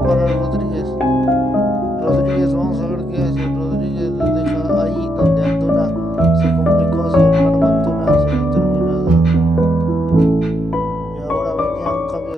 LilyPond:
<<
  \new Staff \with { instrumentName = "Grand piano" } { \time 2/4 \key cis \phrygian \tempo 4 = 60 bis'4 gis''16 eis''16 dis''8 | cis''4. r8 | \key a \major e''8 d''8 cis''8 d''8 | e''8 d''8 cis''8 e''8 |
d''4. b'8 | a'8 <b' b''>8 <cis'' cis'''>16 <d'' d'''>16 <cis'' cis'''>8 | }
  \new Staff \with { instrumentName = "Grand piano" } { \time 2/4 \key cis \phrygian bis,,16 dis'16 gis16 fis'16 bis,16 dis'16 gis16 fis'16 | cis,16 cis'16 a16 fis'16 cis,16 cis'16 gis16 eis'16 | \key a \major b,,16 d'16 gis16 e'16 a,,16 cis'16 a16 e'16 | e,16 b16 gis16 e'16 a,,16 cis'16 a16 e'16 |
d,16 b16 fis16 fis'16 e,16 b16 gis16 e'16 | <a,, a cis' e'>2 | }
>>